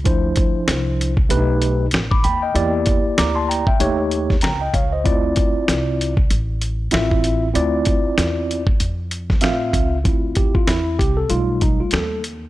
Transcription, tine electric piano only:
0.05 1.13 F3 medium
0.05 1.13 D4 medium
0.05 1.13 E4 medium
0.05 1.14 C5 medium
1.29 1.84 A3 medium
1.29 1.38 D4 medium
1.29 1.85 G4 medium
1.29 1.85 B4 loud
1.36 1.88 D#4 medium
2.11 2.23 B5 soft
2.11 2.24 D6 medium
2.24 2.41 G5 medium
2.24 2.41 B5 medium
2.42 2.72 D#5 medium
2.42 2.72 G5 medium
2.54 3.63 A#3 medium
2.54 3.63 E4 medium
2.54 3.63 G4 medium
2.54 3.64 D5 loud
3.18 3.36 A#5 soft
3.18 3.35 D6 medium
3.35 3.49 A5 medium
3.35 3.48 C6 medium
3.49 3.66 G5 medium
3.49 3.66 A#5 medium
3.67 3.97 E5 medium
3.67 3.97 G5 medium
3.80 4.35 A3 medium
3.80 4.35 D#4 loud
3.80 4.35 G4 loud
3.80 4.35 C#5 loud
4.43 4.60 G5 medium
4.43 4.60 A#5 medium
4.61 4.74 D#5 medium
4.61 4.73 G5 medium
4.74 4.92 C#5 medium
4.74 4.91 F5 medium
4.92 5.22 C5 medium
4.92 5.22 D#5 medium
5.04 6.13 C4 medium
5.04 6.13 E4 medium
5.04 6.13 F4 medium
5.04 6.14 D5 loud
6.92 7.47 C4 medium
6.92 7.47 E4 medium
6.92 7.47 F4 medium
6.92 7.48 E5 medium
7.54 8.63 C4 medium
7.54 8.63 E4 medium
7.54 8.63 F4 medium
7.54 8.63 D5 loud
9.41 9.97 C4 medium
9.41 9.97 F4 medium
9.41 9.97 E5 medium
9.41 9.97 F5 loud
10.04 11.26 C4 medium
10.04 10.66 E4 medium
10.04 10.53 F4 medium
10.36 10.55 G4 medium
10.54 10.68 F4 medium
10.67 11.00 E4 medium
10.99 11.18 G4 loud
11.17 11.31 A4 loud
11.29 12.19 G3 medium
11.29 12.20 A3 medium
11.29 11.60 D#4 medium
11.29 11.62 F4 loud
11.62 11.80 D#4 medium
11.80 11.94 F4 medium
11.93 12.22 A4 medium

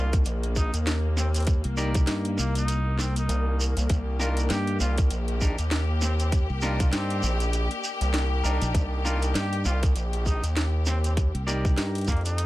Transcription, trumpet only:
0.00 0.13 F4 medium
0.57 0.74 D#4 medium
1.18 1.29 C4 medium
1.36 1.44 C4 medium
2.39 2.53 A#3 medium
2.57 2.97 D#4 loud
3.00 3.13 C4 medium
3.18 3.60 D#4 medium
4.21 4.38 F4 medium
4.51 4.79 G4 medium
4.81 4.98 F4 medium
6.03 6.14 C4 medium
6.20 6.28 C4 medium
6.64 6.74 F4 medium
6.81 6.89 F4 medium
6.94 7.41 C4 medium
9.04 9.22 F4 medium
9.35 9.63 G4 medium
9.65 9.83 F4 loud
10.26 10.44 D#4 medium
10.87 10.98 C4 medium
11.05 11.13 C4 medium
12.08 12.22 A#3 medium
12.25 12.46 D#4 medium

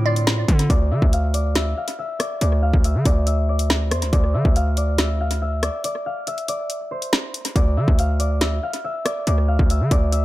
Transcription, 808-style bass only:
0.00 0.45 A2 loud
0.48 0.69 D3 loud
0.70 0.93 D2 loud
0.91 1.02 D3 loud
1.02 1.74 D2 medium
2.41 2.72 D2 loud
2.74 2.96 D2 loud
2.95 3.05 D3 loud
3.06 3.93 D2 loud
3.91 4.04 E2 loud
4.02 4.12 D2 loud
4.13 4.36 D2 loud
4.34 4.44 D3 loud
4.45 5.70 D2 loud
7.56 7.79 D2 loud
7.77 7.87 D3 medium
7.88 8.60 D2 loud
9.27 9.58 D2 loud
9.59 9.82 D2 loud
9.81 9.91 D3 loud
9.91 10.25 D2 loud

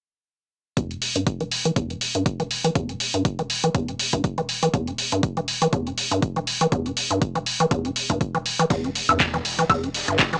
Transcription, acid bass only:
0.77 0.92 E2 medium
0.91 0.97 G2 medium
1.16 1.25 G2 medium
1.40 1.44 E3 medium
1.65 1.71 E3 medium
1.76 1.92 E2 medium
1.90 1.96 G2 medium
2.15 2.24 G2 medium
2.40 2.43 E3 medium
2.64 2.70 E3 medium
2.76 2.91 E2 medium
2.89 2.95 G2 medium
3.14 3.23 G2 medium
3.39 3.42 E3 medium
3.64 3.70 E3 medium
3.75 3.90 E2 medium
3.88 3.94 G2 medium
4.13 4.22 G2 medium
4.38 4.41 E3 medium
4.63 4.69 E3 medium
4.74 4.89 E2 medium
4.87 4.94 G2 medium
5.12 5.21 G2 medium
5.37 5.41 E3 medium
5.62 5.68 E3 medium
5.73 5.88 E2 medium
5.87 5.93 G2 medium
6.11 6.20 G2 medium
6.36 6.40 E3 medium
6.61 6.67 E3 medium
6.72 6.87 E2 medium
6.86 6.92 G2 medium
7.11 7.20 G2 medium
7.35 7.39 E3 medium
7.60 7.66 E3 medium
7.71 7.86 E2 medium
7.85 7.91 G2 medium
8.10 8.19 G2 medium
8.35 8.38 E3 medium
8.59 8.65 E3 medium
8.70 8.86 E2 medium
8.84 8.90 G2 medium
9.09 9.18 G2 medium
9.34 9.37 E3 medium
9.59 9.65 E3 medium
9.70 9.85 E2 medium
9.83 9.89 G2 medium
10.08 10.17 G2 medium
10.33 10.37 E3 medium

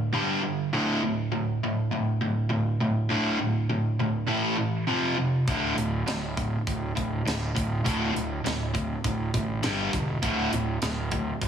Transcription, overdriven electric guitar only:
0.13 0.41 G2 medium
0.13 0.41 D3 medium
0.13 0.41 G3 medium
0.42 0.69 G2 medium
0.42 0.70 D3 medium
0.73 1.01 D2 medium
0.73 1.01 A2 medium
0.73 1.01 D3 medium
1.03 1.30 D2 medium
1.03 1.29 A2 medium
1.32 1.59 D2 medium
1.32 1.59 A2 medium
1.63 1.89 D2 medium
1.63 1.90 A2 medium
1.91 2.18 D2 medium
1.91 2.19 A2 medium
2.21 2.48 D2 medium
2.21 2.48 A2 medium
2.49 2.77 D2 medium
2.49 2.77 A2 medium
2.80 3.07 D2 medium
2.80 3.08 A2 medium
3.09 3.38 D2 medium
3.09 3.38 A2 medium
3.09 3.38 D3 medium
3.39 3.67 D2 medium
3.39 3.67 A2 medium
3.69 3.96 D2 medium
3.69 3.97 A2 medium
4.00 4.26 D2 medium
4.00 4.26 A2 medium
4.27 4.56 A2 medium
4.27 4.57 E3 medium
4.27 4.57 A3 medium
4.57 4.85 A2 medium
4.57 4.85 E3 medium
4.87 5.16 F2 medium
4.87 5.16 C3 medium
4.87 5.16 F3 medium
5.17 5.44 F2 medium
5.17 5.45 C3 medium
5.48 5.75 D2 medium
5.48 5.75 A2 medium
5.48 5.76 D3 loud
5.76 6.04 D2 medium
5.76 6.04 A2 medium
6.07 6.34 D2 medium
6.07 6.34 A2 medium
6.37 6.64 D2 medium
6.37 6.64 A2 medium
6.68 6.94 D2 medium
6.68 6.94 A2 medium
6.96 7.23 D2 medium
6.96 7.23 A2 medium
7.25 7.53 D2 medium
7.25 7.53 A2 medium
7.55 7.82 D2 medium
7.55 7.82 A2 medium
7.85 8.13 D2 medium
7.85 8.13 A2 medium
7.85 8.14 D3 medium
8.14 8.42 D2 medium
8.14 8.42 A2 medium
8.44 8.71 D2 medium
8.44 8.72 A2 medium
8.74 9.01 D2 medium
8.74 9.01 A2 medium
9.04 9.31 D2 medium
9.04 9.31 A2 medium
9.34 9.61 D2 medium
9.34 9.61 A2 medium
9.63 9.91 G2 medium
9.63 9.91 D3 medium
9.63 9.91 G3 medium
9.94 10.20 G2 medium
9.94 10.20 D3 medium
10.23 10.51 D2 medium
10.23 10.51 A2 medium
10.23 10.51 D3 loud
10.53 10.80 D2 medium
10.53 10.80 A2 medium
10.82 11.09 D2 medium
10.82 11.09 A2 medium
11.12 11.39 D2 medium
11.12 11.39 A2 medium
11.42 11.48 D2 medium
11.42 11.48 A2 medium

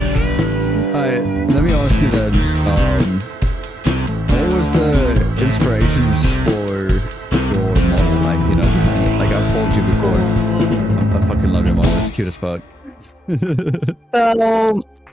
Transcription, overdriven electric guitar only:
0.00 1.66 G2 medium
0.00 1.67 D3 medium
0.00 1.68 G3 medium
1.68 1.85 A2 medium
1.89 2.11 A2 loud
2.12 2.29 A2 medium
2.33 2.76 D#3 loud
2.77 2.98 C3 loud
3.85 4.06 C3 loud
4.08 4.25 A2 medium
4.29 4.93 D3 loud
4.94 5.15 C3 loud
5.16 5.33 A2 medium
5.38 5.58 A2 loud
5.59 5.77 A2 medium
5.81 6.23 D#3 loud
6.23 6.45 C3 loud
7.32 7.53 C3 loud
7.54 7.72 A2 medium
7.76 7.97 C3 loud
7.97 8.61 E3 loud
8.62 11.82 A2 loud
8.62 11.84 E3 loud
8.66 11.86 A3 loud
11.82 12.02 A2 medium
11.82 12.03 E3 loud
11.82 12.04 A3 loud

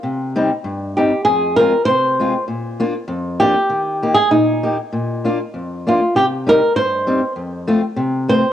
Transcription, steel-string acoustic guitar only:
0.03 0.50 C3 medium
0.36 0.49 G3 medium
0.36 0.49 C4 medium
0.36 0.49 D#4 medium
0.64 1.11 G2 medium
0.97 1.11 G3 medium
0.97 1.11 C4 soft
0.97 1.11 D#4 medium
1.26 1.73 F2 medium
1.59 1.72 G#3 medium
1.59 1.72 C4 medium
1.59 1.72 F4 medium
1.88 2.34 C3 medium
2.20 2.33 G#3 medium
2.20 2.33 C4 soft
2.20 2.33 F4 medium
2.48 2.94 A#2 medium
2.80 2.93 A#3 medium
2.80 2.93 D4 medium
2.80 2.93 F4 medium
3.08 3.54 F2 medium
3.41 3.54 A#3 medium
3.41 3.54 D4 medium
3.41 3.54 F4 medium
3.69 4.16 D#3 medium
4.03 4.15 A#3 medium
4.03 4.15 D#4 medium
4.03 4.15 G4 medium
4.31 4.77 A#2 medium
4.63 4.76 A#3 medium
4.63 4.76 D#4 medium
4.63 4.76 G4 medium
4.93 5.39 A#2 medium
5.24 5.38 A#3 medium
5.24 5.38 D4 medium
5.24 5.38 F4 medium
5.54 6.00 F2 medium
5.87 5.99 A#3 medium
5.87 5.99 D4 medium
5.87 6.00 F4 medium
6.15 6.61 C3 soft
6.47 6.59 G3 medium
6.47 6.59 C4 medium
6.47 6.60 D#4 medium
6.76 7.21 G2 soft
7.07 7.20 G3 medium
7.07 7.20 C4 medium
7.07 7.20 D#4 medium
7.36 7.82 F2 medium
7.68 7.80 A3 medium
7.68 7.80 C4 medium
7.68 7.81 F4 medium
7.96 8.42 C3 medium
8.28 8.41 A3 medium
8.28 8.41 C4 medium
8.28 8.41 F4 medium

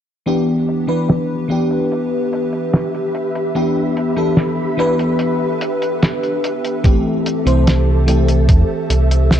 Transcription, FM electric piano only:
0.26 0.83 E3 medium
0.26 0.84 B3 medium
0.26 0.84 D4 medium
0.26 0.84 G4 medium
0.87 1.45 E3 medium
0.87 1.45 B3 medium
0.87 1.45 D4 medium
0.87 1.45 B4 medium
1.48 3.50 E3 medium
1.48 3.50 B3 medium
1.48 3.51 D4 medium
1.48 3.51 G4 medium
3.55 4.12 E3 medium
3.55 4.12 B3 medium
3.55 4.12 D4 medium
3.55 4.13 G4 medium
4.16 4.37 E3 medium
4.16 4.37 B3 medium
4.16 4.37 D4 medium
4.16 4.38 A4 medium
4.77 6.79 E3 medium
4.77 6.79 B3 medium
4.77 6.80 D4 medium
4.77 6.80 B4 loud
6.84 7.41 E3 medium
6.84 7.41 A3 medium
6.84 7.41 C4 medium
6.84 7.42 G4 medium
7.45 8.03 E3 medium
7.45 8.03 A3 medium
7.45 8.03 C4 medium
7.45 8.03 C5 medium
8.06 9.39 E3 medium
8.06 9.39 A3 medium
8.06 9.39 C4 medium
8.06 9.39 G4 medium

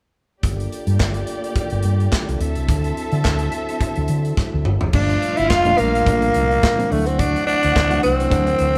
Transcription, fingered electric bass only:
0.44 0.66 G1 medium
0.87 0.97 G2 medium
1.00 1.22 G1 medium
1.72 1.82 G1 medium
1.84 2.06 G2 medium
2.29 2.38 C2 medium
2.40 2.56 D2 medium
2.56 2.66 C2 medium
2.69 2.91 D2 medium
3.12 3.22 D3 medium
3.26 3.47 D2 medium
3.97 4.07 D2 medium
4.10 4.31 D3 medium
4.54 4.64 D2 medium
4.66 4.78 G1 medium
4.82 4.92 F1 medium
4.94 5.16 G1 medium
5.39 5.51 G1 medium
5.51 5.73 F1 medium
5.80 6.01 A#1 medium
6.07 6.29 A#1 medium
6.36 6.57 C2 medium
6.92 7.35 D2 medium
7.64 7.74 D2 loud
7.76 7.98 D2 medium
8.05 8.26 C2 medium
8.32 8.54 D2 medium
8.60 8.77 D2 medium

